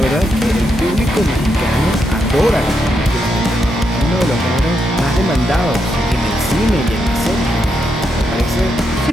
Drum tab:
CC |----------------|----------------|x-x-x-x-x-x-x-x-|x-x-x-x-x-x-x-x-|
HH |o-o-o-o-o-o-o-o-|o-o-o-o-o-o-----|----------------|----------------|
SD |----oo------o---|----oo------o---|----o-------o---|----o-------o---|
FT |----------------|--------------o-|----------------|----------------|
BD |o-oo-oooo-oo-ooo|o----oooooo-----|o-----o-o-o-----|o-----o-o-o-----|

CC |x-x-x-x-x-x-x-x-|x-x-x-x-x-x-x-x-|
HH |----------------|----------------|
SD |----o-------o---|----o-------o---|
FT |----------------|----------------|
BD |o-----o-o-o-----|o-----o-o-o-----|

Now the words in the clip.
verdad es que el público mexicano adora las películas de terror. Es uno de los géneros más demandados en el cine y en las series en México. Me parece Sí,